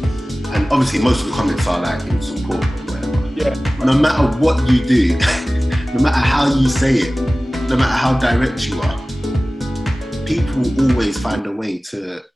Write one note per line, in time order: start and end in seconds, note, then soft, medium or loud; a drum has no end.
0.03 0.92 A3 medium
0.03 0.92 C#4 medium
0.03 0.92 E4 medium
0.03 0.28 F#4 medium
0.03 0.28 A4 loud
0.03 kick loud
0.03 crash loud
0.03 ride medium
0.03 tambourine soft
0.18 closed hi-hat medium
0.18 ride soft
0.29 0.50 F#1 loud
0.29 open hi-hat loud
0.29 ride medium
0.29 tambourine medium
0.44 0.75 E4 medium
0.44 0.75 G#4 medium
0.44 cross-stick medium
0.44 snare medium
0.44 closed hi-hat medium
0.44 tambourine soft
0.55 kick loud
0.55 snare loud
0.55 clap loud
0.55 ride medium
0.55 tambourine soft
0.70 snare soft
0.70 closed hi-hat soft
0.81 1.02 F#1 medium
0.81 open hi-hat loud
0.81 ride medium
0.81 tambourine medium
0.96 2.08 A3 medium
0.96 2.08 C#4 medium
0.96 2.08 E4 medium
0.96 1.20 F#4 medium
0.96 2.08 G#4 loud
0.96 1.20 A4 medium
0.96 closed hi-hat medium
0.96 tambourine soft
1.06 kick loud
1.06 ride loud
1.06 tambourine soft
1.32 1.54 F#1 loud
1.32 1.57 G#4 medium
1.32 1.57 B4 medium
1.32 open hi-hat loud
1.32 ride medium
1.32 tambourine medium
1.48 closed hi-hat medium
1.48 tambourine soft
1.58 kick loud
1.58 snare loud
1.58 clap loud
1.58 ride medium
1.58 tambourine soft
1.74 1.97 A4 medium
1.74 1.97 C#5 medium
1.74 snare medium
1.74 closed hi-hat medium
1.85 2.06 F#1 medium
1.85 open hi-hat loud
1.85 ride medium
1.85 tambourine medium
1.99 snare soft
1.99 closed hi-hat medium
1.99 tambourine soft
2.10 2.99 A3 medium
2.10 2.99 C#4 medium
2.10 2.99 D4 medium
2.10 2.35 D4 medium
2.10 2.99 F#4 medium
2.10 2.35 B4 loud
2.10 kick loud
2.10 ride medium
2.10 tambourine soft
2.25 closed hi-hat medium
2.36 2.57 B1 loud
2.36 open hi-hat loud
2.36 ride medium
2.36 tambourine medium
2.51 2.82 F#4 medium
2.51 2.82 A4 loud
2.51 cross-stick medium
2.51 snare soft
2.51 closed hi-hat medium
2.51 tambourine soft
2.62 kick loud
2.62 snare loud
2.62 clap loud
2.62 ride medium
2.62 tambourine soft
2.77 snare medium
2.77 closed hi-hat soft
2.87 3.09 B1 medium
2.87 cross-stick medium
2.87 open hi-hat loud
2.87 ride medium
2.87 tambourine medium
3.03 4.15 A3 medium
3.03 4.15 C#4 medium
3.03 3.27 D4 medium
3.03 4.15 D4 medium
3.03 4.15 F#4 loud
3.03 3.27 B4 medium
3.03 closed hi-hat medium
3.03 ride soft
3.03 tambourine soft
3.13 kick loud
3.13 ride medium
3.13 tambourine soft
3.39 3.61 B1 loud
3.39 3.64 A4 medium
3.39 3.64 C#5 medium
3.39 cross-stick medium
3.39 snare medium
3.39 open hi-hat loud
3.39 ride medium
3.39 tambourine medium
3.55 closed hi-hat medium
3.55 tambourine soft
3.65 kick loud
3.65 snare loud
3.65 clap loud
3.65 ride loud
3.65 tambourine soft
3.80 4.04 C#5 medium
3.80 4.04 E5 medium
3.80 snare medium
3.80 closed hi-hat medium
3.91 4.13 B1 medium
3.91 open hi-hat loud
3.91 ride medium
3.91 tambourine medium
4.05 snare soft
4.05 closed hi-hat medium
4.05 tambourine soft
4.17 5.06 B3 medium
4.17 5.06 D#4 medium
4.17 5.06 E4 medium
4.17 4.42 E4 medium
4.17 5.06 G#4 medium
4.17 4.42 C#5 loud
4.17 kick loud
4.17 ride medium
4.17 tambourine soft
4.32 closed hi-hat soft
4.32 ride soft
4.43 4.64 C#2 loud
4.43 open hi-hat loud
4.43 ride medium
4.43 tambourine medium
4.58 4.89 G#4 medium
4.58 4.89 B4 loud
4.58 cross-stick medium
4.58 snare medium
4.58 closed hi-hat medium
4.58 tambourine soft
4.69 kick loud
4.69 snare loud
4.69 clap loud
4.69 ride medium
4.69 tambourine soft
4.84 snare soft
4.84 closed hi-hat soft
4.95 5.16 C#2 medium
4.95 open hi-hat loud
4.95 ride medium
4.95 tambourine medium
5.10 6.21 B3 medium
5.10 6.22 D#4 medium
5.10 5.34 E4 medium
5.10 6.22 E4 medium
5.10 6.22 G#4 loud
5.10 5.34 C#5 medium
5.10 closed hi-hat medium
5.10 tambourine soft
5.20 kick loud
5.20 ride loud
5.20 tambourine soft
5.47 5.68 C#2 loud
5.47 5.71 B4 medium
5.47 5.71 D#5 loud
5.47 open hi-hat loud
5.47 ride medium
5.47 tambourine medium
5.61 closed hi-hat medium
5.61 tambourine soft
5.72 kick loud
5.72 snare loud
5.72 clap loud
5.72 ride loud
5.72 tambourine soft
5.87 6.11 D#5 medium
5.87 6.11 F#5 medium
5.87 snare medium
5.87 closed hi-hat medium
5.98 6.19 C#2 medium
5.98 open hi-hat loud
5.98 ride medium
5.98 tambourine medium
6.13 snare soft
6.13 closed hi-hat medium
6.13 tambourine soft
6.24 7.13 B3 medium
6.24 7.13 C4 medium
6.24 7.13 E4 medium
6.24 7.13 G4 medium
6.24 6.49 A4 medium
6.24 6.49 C5 loud
6.24 kick loud
6.24 ride medium
6.24 tambourine soft
6.39 closed hi-hat soft
6.50 6.71 A1 loud
6.50 open hi-hat loud
6.50 ride medium
6.50 tambourine medium
6.65 6.96 G4 medium
6.65 6.96 B4 loud
6.65 cross-stick medium
6.65 snare soft
6.65 closed hi-hat medium
6.65 tambourine soft
6.76 kick loud
6.76 snare loud
6.76 clap loud
6.76 ride medium
6.76 tambourine soft
6.91 snare medium
6.91 closed hi-hat soft
7.02 7.23 A1 medium
7.02 cross-stick medium
7.02 open hi-hat loud
7.02 ride medium
7.02 tambourine medium
7.17 8.28 B3 loud
7.17 8.28 C4 medium
7.17 8.29 E4 medium
7.17 8.29 G4 loud
7.17 7.41 B4 medium
7.17 7.41 D5 medium
7.17 closed hi-hat medium
7.17 ride soft
7.17 tambourine soft
7.28 kick loud
7.28 ride loud
7.28 tambourine soft
7.53 7.75 A1 medium
7.53 7.78 C5 medium
7.53 7.78 E5 loud
7.53 cross-stick medium
7.53 snare loud
7.53 clap medium
7.53 open hi-hat loud
7.53 ride medium
7.53 tambourine medium
7.61 snare medium
7.61 ride medium
7.69 snare medium
7.69 closed hi-hat medium
7.69 ride medium
7.69 tambourine soft
7.74 snare medium
7.74 ride medium
7.79 kick loud
7.79 snare loud
7.79 clap loud
7.79 ride medium
7.79 tambourine soft
7.94 8.18 E5 medium
7.94 8.18 G5 medium
7.94 snare medium
7.94 closed hi-hat soft
8.05 8.26 A1 medium
8.05 open hi-hat loud
8.05 ride medium
8.05 tambourine medium
8.20 snare soft
8.20 closed hi-hat medium
8.20 tambourine soft
8.31 9.20 A3 medium
8.31 9.20 C#4 medium
8.31 9.20 E4 medium
8.31 8.56 F#4 medium
8.31 9.20 G#4 medium
8.31 8.56 A4 loud
8.31 kick loud
8.31 ride medium
8.31 tambourine soft
8.45 closed hi-hat medium
8.45 ride soft
8.57 8.78 F#1 loud
8.57 open hi-hat loud
8.57 ride medium
8.57 tambourine medium
8.72 9.03 E4 medium
8.72 9.03 G#4 medium
8.72 cross-stick medium
8.72 snare medium
8.72 closed hi-hat medium
8.72 tambourine soft
8.83 kick loud
8.83 snare loud
8.83 clap loud
8.83 ride medium
8.83 tambourine soft
8.98 snare soft
8.98 closed hi-hat soft
9.09 9.30 F#1 medium
9.09 open hi-hat loud
9.09 ride medium
9.09 tambourine medium
9.23 10.35 A3 medium
9.23 10.35 C#4 medium
9.23 10.35 E4 medium
9.23 9.47 F#4 medium
9.23 10.36 G#4 loud
9.23 9.47 A4 medium
9.23 closed hi-hat medium
9.23 tambourine soft
9.35 kick loud
9.35 ride medium
9.35 tambourine soft
9.60 9.82 F#1 loud
9.60 9.85 G#4 medium
9.60 9.85 B4 medium
9.60 open hi-hat loud
9.60 ride medium
9.60 tambourine medium
9.75 closed hi-hat medium
9.75 tambourine soft
9.86 kick loud
9.86 snare loud
9.86 clap loud
9.86 ride medium
9.86 tambourine soft
10.01 10.25 A4 medium
10.01 10.25 C#5 medium
10.01 snare medium
10.01 closed hi-hat soft
10.12 10.33 F#1 loud
10.12 open hi-hat loud
10.12 ride medium
10.12 tambourine medium
10.27 snare soft
10.27 closed hi-hat medium
10.27 tambourine soft
10.38 11.27 A3 medium
10.38 11.27 C#4 medium
10.38 10.62 D4 medium
10.38 11.27 D4 medium
10.38 11.27 F#4 medium
10.38 10.62 B4 loud
10.38 kick loud
10.38 ride loud
10.38 tambourine soft
10.53 closed hi-hat medium
10.64 10.85 B1 loud
10.64 open hi-hat loud
10.64 ride medium
10.64 tambourine medium
10.79 11.10 F#4 medium
10.79 11.10 A4 medium
10.79 cross-stick medium
10.79 snare soft
10.79 closed hi-hat medium
10.79 tambourine soft
10.90 kick loud
10.90 snare loud
10.90 clap loud
10.90 ride medium
10.90 tambourine soft
11.04 snare medium
11.04 closed hi-hat soft
11.15 11.37 B1 medium
11.15 cross-stick medium
11.15 open hi-hat loud
11.15 ride medium
11.15 tambourine medium
11.30 11.39 A3 loud
11.30 11.39 C#4 medium
11.30 11.39 D4 medium
11.30 11.39 F#4 loud
11.30 11.39 B4 medium
11.30 closed hi-hat medium
11.30 ride soft
11.30 tambourine soft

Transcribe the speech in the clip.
and obviously most of the comments are like in support or whatever. Yeah. no matter what you do, no matter how you say it, no matter how direct you are, people will always find a way to